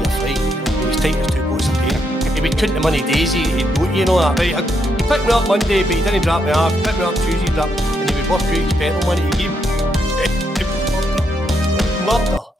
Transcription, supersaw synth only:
X:1
M:4/4
L:1/16
Q:1/4=97
K:Cdor
V:1 name="Supersaw synth"
G3 z E6 C6 | C16 | A3 z A6 A6 | G16 |
c3 z d6 e6 |]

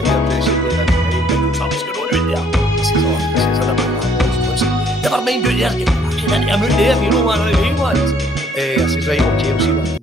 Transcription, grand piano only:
X:1
M:4/4
L:1/8
Q:"Swing 16ths" 1/4=72
K:C#m
V:1 name="Grand piano"
[B,DEG]8 | [B,DFG]8 | [B,DEG]6 [B,DEF]2 |]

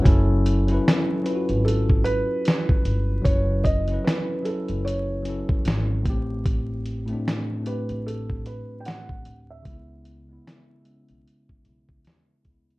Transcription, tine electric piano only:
X:1
M:4/4
L:1/16
Q:"Swing 16ths" 1/4=75
K:Alyd
V:1 name="Tine electric piano"
[F,CEA]2 z [F,CEB]2 z [F,CE^EF]4- [F,C=E^EF] z4 z | [F,CEB]2 z [F,CEB]2 z [F,CEA]2 z2 [F,CEA]2 z2 [A,,A,=C=G]2- | [A,,A,=C=G]2 z [A,,A,C=D]2 z [A,,A,CG]4- [A,,A,CG] z4 z | [C,G,B,E]2 z [C,G,B,E]2 z [C,G,B,C]2 z2 [C,G,B,E]2 z2 [C,G,B,E] z |]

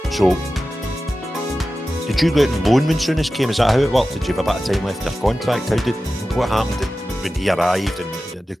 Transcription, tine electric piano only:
X:1
M:4/4
L:1/8
Q:"Swing 16ths" 1/4=115
K:Bdor
V:1 name="Tine electric piano"
[E,B,CG]4- [E,B,CG] [E,B,CG]3 | [E,B,CF]4- [E,B,CF] z3 | [F,B,DA]4- [F,B,DA] [F,B,DA]3 | [F,B,Dg]4- [F,B,Dg] z3 |]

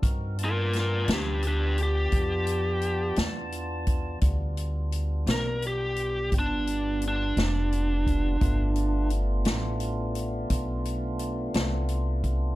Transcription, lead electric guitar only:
X:1
M:12/8
L:1/8
Q:3/8=57
K:Gmix
V:1 name="Lead electric guitar"
z [F_B] [FB] [DG] [DG] G4 z3 | z3 _B G2 D2 D4- | D2 z8 z2 |]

